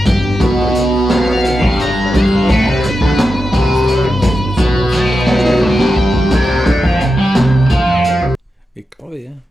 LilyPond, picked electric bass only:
\new Staff \with { instrumentName = "Picked electric bass" } { \clef bass \time 6/8 \key g \mixolydian \tempo 4. = 58 g,,8 b,,4.~ b,,16 g,,8. | g,,8 a,,16 c,16 g,,16 d,16 g,,8 c,8. g,,16 | g,,8 b,,4.~ b,,16 g,,8. | c,8 d,16 f,16 c,16 g,16 c,8 f,8. c,16 | }